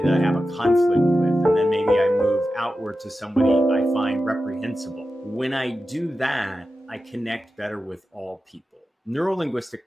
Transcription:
upright piano
Already playing: A4
0.03 D3 F3 C4
0.65 F4
0.95 D3 F3 C4
1.45 A4
1.88 B4
2.19 C5
3.36 C4 E4
3.44 B4
3.49 D5

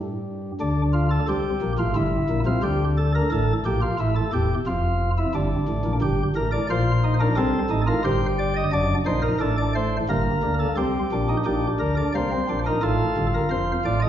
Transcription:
pipe organ
Already playing: G2
0.61 D2 D3 D4
0.93 F4
1.11 A4
1.29 C2 C3 G4
1.62 A#1 A#2
1.79 A1 A2 F4
1.96 G1 G2 E4
2.30 A#1 A#2
2.46 C2 C3 F4
2.63 D2 D3 G4
2.97 A4
3.15 A#4
3.32 A1 A2 A4
3.65 A#1 A#2 G4
3.82 F4
4.00 A1 A2 E4
4.16 A4
4.33 E1 E2 G4
4.67 F1 F2 F4
5.18 E4
5.35 G1 G2 D4
5.68 A1 A2
5.85 A#1 A#2
6.01 G1 G2 G4
6.36 A1 A2 A#4
6.52 D5
6.70 A#1 A#2 F4 C5
7.04 D#4
7.20 D4 A#4
7.37 C2 C3 C4 A4
7.70 A1 A2 D#4
7.87 F4 A#4
8.05 G1 G2 G4 C5
8.39 D5
8.56 D#5
8.73 F#1 F#2 D4 D5
9.06 A#1 A#2 D#4 C5
9.22 A#4
9.40 A1 A2 D4 A4
9.58 D5
9.75 A3 C5
10.09 G1 G2 A#3 A#4
10.43 D2 D3
10.59 A4
10.77 C2 C3 C4 G4
11.12 A#1 A#2 D4
11.29 D#4
11.45 A#1 A#2 D4 G4
11.79 D2 D3 A#4
11.97 D5
12.15 C2 C3 A#3 C5
12.32 C4
12.49 A#1 A#2 D4
12.66 D#4 A#4
12.82 A1 A2 F4 A4
13.17 G1 G2
13.34 A#4
13.51 F1 F2 C5
13.85 A1 A2 D5
14.02 D#5

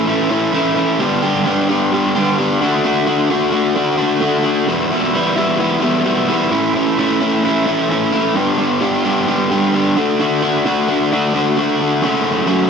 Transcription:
overdriven electric guitar
Already playing: A2
0.07 E3 A3 C#4 E4
0.30 A2 E3 A3 C#4 E4
0.53 E3 A3 C#4 E4
0.76 A3 C#4 E4
0.99 G2 D3 G3 B3 D4 G4
1.22 G3 B3 D4 G4
1.46 G3 B3 D4 G4
1.69 G2 D3 G3 B3 D4 G4
1.92 G3 B3 D4 G4
2.15 G2 D3 G3 B3 D4 G4
2.38 G3 B3 D4 G4
2.61 D3 A3 D4 F#4
2.84 D3 A3 D4 F#4
3.07 A3 D4 F#4
3.30 D3 A3 D4 F#4
3.52 D3 A3 D4 F#4
3.75 D3 A3 D4 F#4
3.98 D3 A3 D4 F#4
4.21 D3 A3 D4 F#4
4.44 A3 D4 F#4
4.67 E2 B2 E3 G3 B3 E4
4.91 E3 G3 B3 E4
5.14 E3 G3 B3 E4
5.36 E2 B2 E3 G3 B3 E4
5.59 E3 G3 B3 E4
5.82 E2 B2 E3 G3 B3 E4
6.05 E3 G3 B3 E4
6.28 E3 G3 B3 E4
6.51 A2 E3 A3 C#4 E4
6.74 A3 C#4 E4
6.98 E3 A3 C#4 E4
7.20 A2 E3 A3 C#4 E4
7.43 E3 A3 C#4 E4
7.66 A2 E3 A3 C#4 E4
7.88 E3 A3 C#4 E4
8.12 A3 C#4 E4
8.34 G2 D3 G3 B3 D4 G4
8.58 G3 B3 D4 G4
8.81 G3 B3 D4 G4
9.04 G2 D3 G3 B3 D4 G4
9.26 G3 B3 D4 G4
9.50 G2 D3 G3 B3 D4 G4
9.73 G3 B3 D4 G4
9.97 D3 A3 D4 F#4
10.20 D3 A3 D4 F#4
10.42 A3 D4 F#4
10.66 D3 A3 D4 F#4
10.88 D3 A3 D4 F#4
11.11 D3 A3 D4 F#4
11.34 D3 A3 D4 F#4
11.57 D3 A3 D4 F#4
11.80 A3 D4 F#4
12.02 F#2 C#3 F#3 A3 C#4 F#4
12.47 F#2 C#3 F#3 A3 C#4 F#4

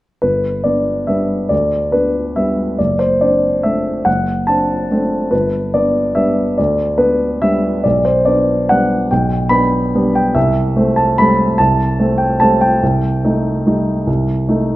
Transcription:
grand piano
0.22 G1 B4
0.64 B3 D4 D5
1.07 G3 B3 D4 E5
1.49 D2 D5
1.92 B3 D4 B4
2.36 G3 B3 D4 E5
2.79 F#1 D5
2.99 C5
3.21 C4 D4 D5
3.63 A3 C4 D4 E5
4.05 F#1 F#5
4.47 C4 D4 A5
4.91 A3 C4 D4
5.31 G1 B4
5.74 B3 D4 D5
6.15 G3 B3 D4 E5
6.58 D2 D5
6.98 B3 D4 B4
7.42 G3 B3 D4 E5
7.84 B1 D5
8.05 C5
8.25 B3 D4 D5
8.69 G3 B3 D4 F#5
9.11 B1 G5
9.49 B3 D4 B5
9.95 G3 B3 D4
10.15 G5
10.35 C2 E5
10.77 A3 C4
10.96 A5
11.18 G3 A3 C4 B5
11.58 C2 A5
12.00 A3 C4
12.18 G5
12.40 G3 A3 C4 A5
12.61 G5
12.83 C2
13.25 A3 D#4
13.67 G3 A3 D#4
14.07 C2
14.49 A3 D#4

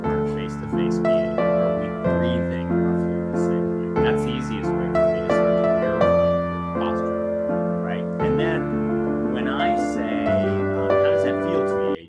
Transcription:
grand piano
0.04 D2 A4
0.72 F3 A3 F4
1.05 E5
1.38 F3 A3 F4 D5
2.04 F2 C5
2.70 F3 A3 F4
3.33 F3 A3 F4
3.96 D2 A4
4.63 F3 A3 F4
4.95 E5
5.30 F3 A3 F4 D5
5.64 E5
5.82 C5
6.01 F2 D5
6.75 F3 A3 F4 C5
7.49 F3 A3 F4
8.20 D2 A4
8.38 F4
8.55 D4
8.72 A3
8.89 F4
9.07 D4
9.25 A3
9.43 D4
9.59 F4 F5
9.78 D4
9.96 A3
10.12 D4
10.26 G2 E5
10.43 G4
10.60 D4
10.76 B4
10.90 G4 D5
11.07 B4
11.23 D4
11.39 B4
11.55 G4
11.71 B4
11.87 D4

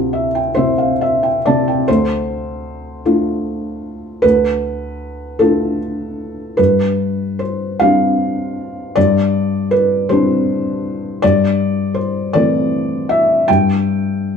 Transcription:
felt piano
Already playing: D2 C3 F4 G4 C5
0.13 E5
0.35 G5
0.55 C3 C5 E5
0.78 F5
1.01 E5
1.23 G5
1.46 C3 D5 A5
1.68 G5
1.88 D2 C5
3.05 A3 D4 F4
4.22 D2 B4
5.39 A3 D4 F4 A4
6.57 G2 B4
7.39 C5
7.80 G3 C4 D4 F5
8.96 G2 D5
9.71 B4
10.09 G3 C4 D4 C5
11.22 G2 D5
11.94 C5
12.33 E3 A3 C4 D5
13.09 E5
13.48 G2 G5

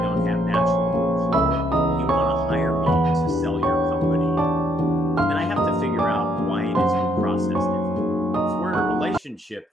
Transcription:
grand piano
Already playing: A#1 F3 A#3 C#4 G#4 A#4 C5 F5 G5 A#5 C6
0.14 F3 A#3 C#4 G#4
0.54 C#5 G#5 C#6
0.93 F3 A#3 C#4 G#4
1.33 C#2 E5 B5 E6
1.72 E3 B3 C#4 G#4 D#5 A#5 D#6
2.09 C#5 G#5 C#6
2.50 E3 B3 C#4 G#4
2.86 E2 B4 F#5 B5
3.27 E3 B3 D4 G4
3.63 C#5 G5 C#6
4.02 E3 B3 D4 G4
4.37 D5 A5 D6
4.79 E3 B3 D4 G4
5.17 G2 F5 C6 F6
5.56 F3 A#3 D4 G4 D#5 A#5 D#6
5.99 D5 G#5 D6
6.37 F3 A#3 D4 G4
6.75 F#2 C5 F#5 C6
7.17 F#3 A#3 D#4 G#4
7.55 C#5 G#5 C#6
7.97 F#3 A#3 D#4 G#4
8.34 D#5 A#5 D#6
8.73 F#3 A#3 D#4 G#4 F#5 C#6 F#6
9.14 F6

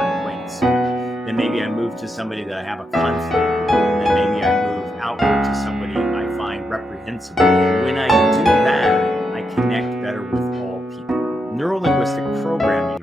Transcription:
upright piano
Already playing: F#2 A3 C#4 F#4 A4 C#5 F#5 G#5 A5
0.62 B2 B4 F#5
1.37 B3 C#4 D#4
2.93 E2 G#4 E5
3.31 A4 F#5
3.68 G#3 B3 G#5
3.72 E4 B4
4.06 G#5
4.10 B4
4.43 F#5
4.47 B4
5.19 C#2 G#4 F5
5.95 B3 C#4 F4
7.37 F#2 A4 F#5
8.10 A3 C#4 F#4 C#5 A5
8.46 B4 G#5
8.83 A4 F#5
9.57 B2
10.32 B2
11.09 B3 D#4 F#4
11.84 C#3 C#5 F#5
12.25 G#3
12.60 C#4 G#4 C#5 E5

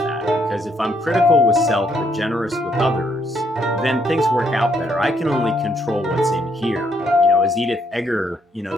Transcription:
lute
Already playing: A#2 F3 A#3
0.00 G4
0.21 A2 F3
0.26 D#4 A4
0.85 G4
1.07 A#2 F3
1.11 D4 F4
1.56 E4
1.67 D4
1.88 D3 F3
1.93 A3 E4
2.52 F4
2.73 C3 E3
2.78 A3 G4
3.35 A4
3.56 A#2 G3
3.61 D4 A#4
3.78 C5
3.89 A#4
4.05 G4
4.18 A4
4.39 C3 G3
4.43 C4 G4
4.61 F4
4.74 E4
4.89 D4
5.03 E4
5.25 D3 F3
5.30 A3 F4
5.89 G4
6.04 A#4
6.10 C3 E3
6.16 A#3 A4
6.63 G4
6.76 E4
6.92 G4
6.99 F2 F3
7.04 A3 F4
8.71 E4

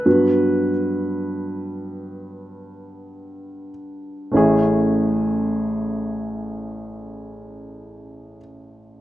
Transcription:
grand piano
Already playing: B4
0.06 G2 F#3 B3
4.32 A1 A3 C#4 E4
4.37 G#4

